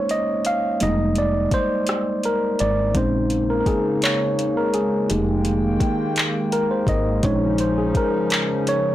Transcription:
Already playing: tine electric piano G#3 A#3 C#4 D#4 C5 C#5
0.09 tine electric piano D#5, closed hi-hat
0.45 tine electric piano F5, closed hi-hat
0.80 fretless electric bass F1, tine electric piano G3 G#3 A#3 D#4 D#5, closed hi-hat
1.15 tine electric piano D5, closed hi-hat
1.51 tine electric piano C5, muted fretless electric bass stroke, kick, closed hi-hat
1.87 cross-stick, closed hi-hat
2.23 tine electric piano A#4, closed hi-hat
2.59 fretless electric bass G#1, tine electric piano D5, closed hi-hat
2.94 fretless electric bass A#1, analog synth pad C#3 G#3 A#3 D#4, tine electric piano G#3 C4 C#4 D#4 C5, kick, closed hi-hat
3.30 closed hi-hat
3.50 tine electric piano A#4
3.60 tine electric piano A#4
3.66 tine electric piano G#4, muted fretless electric bass stroke, kick, closed hi-hat
4.02 tine electric piano C#5, clap, closed hi-hat
4.39 closed hi-hat
4.57 tine electric piano A#4
4.74 tine electric piano G#4, closed hi-hat
5.09 fretless electric bass F1, analog synth pad D#3 A#3 G5, tine electric piano G#3 A#3 D#4 G4, closed hi-hat
5.45 closed hi-hat
5.80 muted fretless electric bass stroke, kick, closed hi-hat
6.16 clap, closed hi-hat
6.52 tine electric piano A#4, closed hi-hat
6.71 tine electric piano C5
6.87 fretless electric bass G#1, tine electric piano D#5, kick, closed hi-hat
7.23 fretless electric bass A#1, analog synth pad C#3 F3 C#4 D#4, tine electric piano G#3 C#4 D#4 C5 C#5, kick, closed hi-hat
7.58 tine electric piano C5, closed hi-hat
7.78 tine electric piano G#4
7.95 tine electric piano A#4, muted fretless electric bass stroke, kick, closed hi-hat
8.30 clap, closed hi-hat
8.67 tine electric piano C#5, closed hi-hat

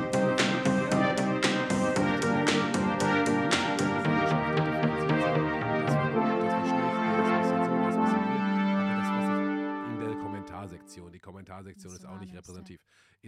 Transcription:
0.13 fm bass C2, analog polysynth C4 D#4 G4 C5, closed hi-hat
0.39 fm bass C2, analog polysynth C4 D#4 G4 C5, snare, clap, closed hi-hat
0.65 fm bass C2, analog polysynth C4 D#4 G4 C5, kick, open hi-hat
0.92 fm bass C2, analog polysynth C4 D#4 G4 D5, kick, closed hi-hat
1.18 fm bass C2, analog polysynth C4 D#4 G4 C5, closed hi-hat
1.44 fm bass C2, analog polysynth C4 D#4 G4 C5, snare, clap, closed hi-hat
1.70 fm bass G1, analog polysynth C4 D#4 G4 C5, kick, open hi-hat
1.96 fm bass G1, analog synth pad G3 D4 A#4, analog polysynth A#3 D4 G4 A#4, kick, closed hi-hat
2.22 fm bass G1, analog polysynth A#3 D4 G4 A#4, closed hi-hat
2.48 fm bass G1, analog polysynth A#3 D4 G4 A#4, snare, clap, closed hi-hat
2.74 fm bass G1, analog polysynth A#3 D4 G4 C5, kick, closed hi-hat
3.00 fm bass G1, analog polysynth A#3 D4 G4 A#4, closed hi-hat
3.26 fm bass G1, analog polysynth A#3 D4 G4 A#4, closed hi-hat
3.52 fm bass F1, analog polysynth A#3 D4 G4 A#4, snare, clap, closed hi-hat
3.79 fm bass G1, analog polysynth A#3 D4 G4 A#4, closed hi-hat
4.05 fm bass D#2, analog synth pad D#3 A#3 G4, analog polysynth A#3 D#4 G4 A#4
4.31 fm bass D#2, analog polysynth A#3 D#4 G4 A#4
4.57 fm bass D#2, analog polysynth A#3 D#4 G4 A#4
4.83 fm bass D#2, analog polysynth A#3 D#4 G4 A#4
5.09 fm bass D#2, analog polysynth A#3 D#4 G4 C5
5.35 fm bass D#2, analog polysynth A#3 D#4 G4 A#4
5.61 fm bass A#1, analog polysynth A#3 D#4 G4 A#4
5.87 fm bass D2, analog polysynth A#3 D#4 G4 C5
6.13 analog synth pad F3 C4 A4, analog polysynth A3 C4 F4 A4
6.40 analog polysynth A3 C4 F4 A4
6.66 analog polysynth A3 C4 F4 A4
6.92 analog polysynth A3 C4 F4 A4
7.18 analog polysynth A3 C4 F4 A4
7.44 analog polysynth A3 C4 F4 A4
7.70 analog polysynth A3 C4 F4 A4
7.96 analog synth pad G3 D4 A4, analog polysynth A3 D4 G4 A4

